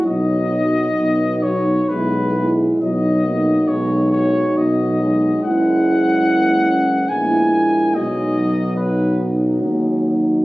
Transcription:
X:1
M:3/4
L:1/8
Q:1/4=69
K:B
V:1 name="Cornet"
d3 c B z | d2 c c d2 | f4 g2 | d2 B z3 |]
V:2 name="French horn section"
D D2 D E E | D D2 D2 D | E4 E2 | D2 D4 |]
V:3 name="Euphonium" clef=bass
F,2 B, z B, G, | F, A, G,2 F, G,- | G,2 A, C B, A, | G, F,2 z G, F, |]
V:4 name="Euphonium" clef=bass
F, F,2 F, G, G, | F, F,2 F,2 F, | G,4 G,2 | F,2 F,4 |]
V:5 name="Tuba" clef=bass
B,,,2 B,,,2 B,,,2 | B,,,2 B,,,2 B,,,2 | F,,,4 A,,,2 | B,,,4 D,,2 |]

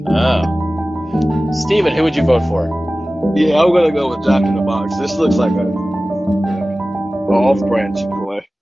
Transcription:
X:1
M:6/8
L:1/16
Q:3/8=58
K:Em
V:1 name="Grand piano"
g b g b g b f a f b a f | e g e b g e B c e g e b | d g d b g d d a d c' a d | d g d b g d B c d g d b |]
V:2 name="Grand piano" clef=bass
[E,,G,]6 [^D,,A,]6 | E,,6 G,6 | [G,,G,D]6 [F,,A,D]6 | G,,6 [G,D]6 |]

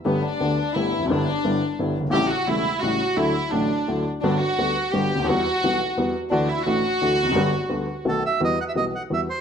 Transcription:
X:1
M:3/4
L:1/16
Q:1/4=173
K:G
V:1 name="Bandoneon"
z12 | z12 | z12 | z12 |
z12 | z12 | z12 | z8 A2 e2 |
[K:Em] ^d2 f e d2 f2 e2 c2 |]
V:2 name="Violin section"
B,2 D6 E4 | D8- D2 z2 | G2 F2 E4 F4 | E4 D6 z2 |
D2 F6 G4 | F8- F2 z2 | D2 E2 F8- | F8 z4 |
[K:Em] z12 |]
V:3 name="Upright piano" clef=bass
[G,,,G,,D,A,B,G]2 z2 [D,,D,A,B,G]2 z2 [G,,,G,,D,A,B,G]2 z/2 E,,/2 =F,,/2 ^F,,/2 | [G,,,G,,D,G,B,E]2 z2 [G,,,G,,D,G,B,E]2 z2 [G,,,G,,D,G,B,E]2 z/2 F,,,/2 G,,,/2 _A,,,/2 | [A,,,A,,^C,G,A,E]2 z2 [E,,,E,,C,G,A,E]2 z2 [A,,,A,,C,G,A,E]2 z2 | [D,,D,F,A,E]2 z2 [A,,,A,,D,F,A,E]2 z2 [D,,D,F,A,E]2 z2 |
[G,,,G,,D,G,B,F]2 z2 [D,,D,G,B,F]2 z2 [G,,,G,,D,G,B,F]2 z/2 ^C,,/2 D,,/2 _E,,/2 | [E,,E,G,B,F]2 z2 [B,,,B,,E,G,B,F]2 z2 [E,,E,G,B,F]2 z2 | [D,,D,E,A,DF]2 z2 [A,,,A,,E,A,DF]2 z2 [D,,D,E,A,DF]2 z/2 E,,/2 =F,,/2 ^F,,/2 | [G,,,G,,D,G,B,F]2 z2 [D,,D,G,B,F]2 z2 [B,,,B,,^D,A,B,F]2 z2 |
[K:Em] [E,,E,G,B,F]2 z2 [B,,,B,,E,G,B,F]2 z2 [E,,E,G,B,F]2 z2 |]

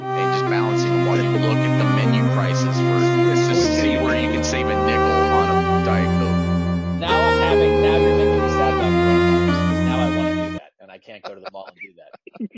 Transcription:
X:1
M:4/4
L:1/16
Q:1/4=69
K:Cm
V:1 name="Violin"
g2 f4 e2 d B c2 f4 | e4 g8- g2 z2 | b2 a4 g2 f3 d e4 |]
V:2 name="Violin"
e16 | c8 d8 | c8 e8 |]
V:3 name="Viola"
G2 F4 E2 D B, C2 F4 | E4 G8- G2 z2 | B2 A4 G2 F3 D E4 |]
V:4 name="Cello" clef=bass
C,16 | E,,8 F,,8 | E,,8 F,,8 |]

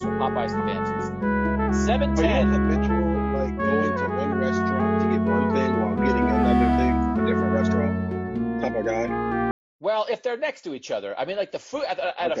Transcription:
X:1
M:5/8
L:1/16
Q:1/4=126
K:F#m
V:1 name="Flugelhorn"
G4 A2 A3 z | B3 A F2 E4 | F3 G A2 G3 z | c3 B G2 F4 |
G3 z B2 A3 z | B3 A F2 E4 | F6 z4 | z6 G2 =G2 |]
V:2 name="Handpan"
A,2 F2 G,4 F2 | G,2 E2 G,4 E2 | G,2 E2 G,4 F2 | A,2 F2 A,4 F2 |
A,2 F2 G4 F2 | G,2 E2 G,4 E2 | A,2 F2 A,4 F2 | ^A,4 ^E2 A,2 E2 |]
V:3 name="Woodwind section"
[F,CF]8- [F,CF]2 | [C,E,E]8- [C,E,E]2- | [C,E,E]8- [C,E,E]2 | [A,F]8- [A,F]2- |
[A,F]8- [A,F]2 | [C,E]8- [C,E]2 | [F,CA]8- [F,CA]2 | [^A,C^E]8- [A,CE]2 |]
V:4 name="Clarinet"
z8 z2 | z8 z2 | z8 z2 | A,8- A,2- |
A,8- A,2 | B,8- B,2 | A,8 z2 | ^A,8- A,2 |]
V:5 name="Double bass" clef=bass
F,,,8- F,,,2 | C,,8- C,,2- | C,,8- C,,2 | F,,8- F,,2- |
F,,8- F,,2 | C,,8- C,,2 | F,,8- F,,2 | ^A,,,8- A,,,2 |]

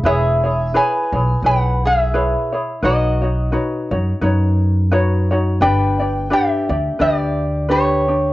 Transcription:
X:1
M:4/4
L:1/8
Q:"Swing" 1/4=86
K:Bmix
V:1 name="Resonator guitar played with a steel bar"
[Ge]2 [Bg]2 [Bf] [Ge]3 | [Fd]3 z4 z | [B=g]2 [=Ge]2 [G=d]2 [Gc]2 |]
V:2 name="Ukulele"
[EGBc] [EGc] [EGBc] [EGc] [EGBc]2 [EGBc] [EGc] | [DFBc] [DFc] [DFBc] [DFc] [DFBc]2 [DFBc] [DFc] | [=D=GB=d] [DGd] [DGBd] [DGd] [DGBd]2 [DGB] [DG] |]
V:3 name="Upright bass" clef=bass
E,,,3 B,,, B,,,4 | B,,,3 F,, F,,4 | =G,,,3 =D,, D,,4 |]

